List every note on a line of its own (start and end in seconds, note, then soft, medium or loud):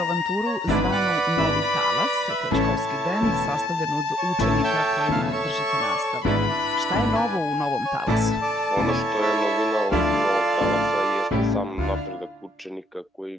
0.00 0.69 A#5 loud
0.46 0.56 C#5 medium
0.67 0.87 G#1 loud
0.67 0.88 G#1 medium
0.67 0.87 G#2 medium
0.67 0.87 D3 medium
0.67 0.88 G#3 medium
0.67 0.88 B3 medium
0.67 0.88 D4 medium
0.67 0.88 E4 medium
0.67 0.91 B4 medium
0.67 0.79 D5 loud
0.67 2.52 B5 loud
0.92 1.59 B4 medium
0.92 1.59 D5 medium
0.92 1.39 F#5 loud
1.36 1.56 G#1 medium
1.36 1.56 G#2 medium
1.36 1.56 D3 soft
1.36 1.56 G#3 soft
1.36 1.57 G#3 medium
1.36 1.56 B3 soft
1.36 1.57 D4 medium
1.36 1.56 E4 medium
1.36 1.57 E4 medium
1.36 1.48 E5 loud
1.61 2.48 B4 medium
1.61 2.31 D5 loud
2.30 2.53 E5 loud
2.51 2.71 A1 medium
2.51 2.71 A2 medium
2.51 2.71 C#3 medium
2.51 2.71 E3 medium
2.51 2.71 A3 medium
2.51 2.72 A3 medium
2.51 2.72 C#4 medium
2.51 2.72 E4 medium
2.51 2.75 A4 medium
2.51 2.75 C#5 medium
2.51 2.64 E5 loud
2.51 5.33 A5 loud
2.76 3.65 E4 medium
2.76 3.65 A4 medium
2.76 3.65 C#5 medium
3.21 3.41 E1 medium
3.21 3.41 E2 medium
3.21 3.41 C#3 soft
3.21 3.41 E3 soft
3.21 3.41 A3 soft
3.21 3.42 C#4 soft
3.21 3.41 E4 medium
3.21 3.42 E4 medium
4.18 4.38 C#5 medium
4.39 4.58 A1 medium
4.39 4.59 A1 medium
4.39 4.59 A2 medium
4.39 4.58 C#3 medium
4.39 4.58 E3 medium
4.39 4.58 A3 medium
4.39 4.59 A3 medium
4.39 4.59 C#4 medium
4.39 4.59 E4 medium
4.39 5.28 A4 medium
4.39 4.62 C#5 medium
4.39 4.51 E5 loud
4.63 5.31 C#5 medium
4.63 5.33 E5 medium
4.63 5.06 G5 loud
5.08 5.28 E1 medium
5.08 5.28 E2 medium
5.08 5.28 C#3 soft
5.08 5.28 E3 soft
5.08 5.28 A3 soft
5.08 5.29 A3 soft
5.08 5.29 C#4 soft
5.08 5.28 E4 medium
5.08 5.29 E4 medium
5.08 5.21 F5 medium
5.32 6.21 A4 medium
5.32 6.02 C#5 medium
5.32 5.81 E5 loud
5.32 6.24 C#6 loud
5.81 6.01 D5 medium
6.04 6.13 C#5 medium
6.24 6.44 G#1 medium
6.24 6.44 G#1 loud
6.24 6.44 G#2 medium
6.24 6.44 D3 medium
6.24 6.44 G#3 medium
6.24 6.44 B3 medium
6.24 6.44 D4 medium
6.24 6.44 E4 medium
6.24 6.49 B4 medium
6.24 6.37 D5 loud
6.24 7.17 B5 loud
6.49 7.36 D4 medium
6.49 7.36 E4 medium
6.49 7.37 B4 medium
6.93 7.12 G#1 medium
6.93 7.13 G#1 medium
6.93 7.13 G#2 medium
6.93 7.12 D3 soft
6.93 7.12 G#3 medium
6.93 7.13 G#3 soft
6.93 7.13 B3 soft
6.93 7.13 D4 medium
6.93 7.13 E4 medium
7.15 8.09 G#5 loud
7.85 7.96 C#5 medium
8.07 8.27 A1 loud
8.07 8.27 A1 medium
8.07 8.27 A2 medium
8.07 8.27 C#3 medium
8.07 8.27 E3 medium
8.07 8.27 A3 medium
8.07 8.27 C#4 medium
8.07 8.27 E4 medium
8.07 8.40 A4 medium
8.07 8.18 D5 loud
8.07 8.91 A5 loud
8.30 8.36 E5 loud
8.41 8.86 A4 medium
8.41 8.89 D5 loud
8.77 8.96 E1 medium
8.77 8.96 E2 medium
8.77 8.96 C#3 medium
8.77 8.96 E3 soft
8.77 8.96 A3 medium
8.77 8.96 A3 soft
8.77 8.96 C#4 medium
8.77 8.96 E4 medium
8.87 9.76 E4 medium
8.87 9.20 A4 medium
8.87 9.20 C#5 medium
8.91 9.01 G#5 medium
9.00 9.92 A5 loud
9.21 9.87 A4 medium
9.21 9.87 C#5 medium
9.21 9.88 E5 loud
9.90 10.11 D2 medium
9.90 10.11 D3 medium
9.90 10.11 F3 medium
9.90 10.11 A3 medium
9.90 10.11 D4 medium
9.90 10.12 E4 medium
9.90 11.27 F4 medium
9.90 11.27 A4 medium
9.90 11.27 D5 loud
9.90 11.30 F5 medium
10.60 10.80 A1 medium
10.60 10.81 A1 medium
10.60 10.81 A2 medium
10.60 10.80 D3 soft
10.60 10.80 F3 soft
10.60 10.81 F3 medium
10.60 10.80 A3 soft
10.60 10.81 D4 soft
10.60 10.81 E4 medium
11.30 11.51 A1 medium
11.30 11.51 A2 medium
11.30 11.51 C#3 medium
11.30 11.51 G3 medium
11.30 11.50 A3 medium
11.30 11.51 A3 medium
11.30 11.51 C#4 medium
11.30 11.51 E4 medium
11.30 11.51 G4 medium
11.77 11.97 D2 medium
11.77 11.97 D2 soft
11.77 11.97 D4 medium
11.77 11.97 D4 soft
11.77 11.97 E4 soft
11.77 11.97 F4 medium
11.77 12.00 F5 medium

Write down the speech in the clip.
avanturu zvanu Novi Talas, to je školski bend sastavljen od učenika kojima držite nastavu. Šta je novo u Novom Talasu? Ono što je novina u Novog Talasa jeste sam napredak učenika koji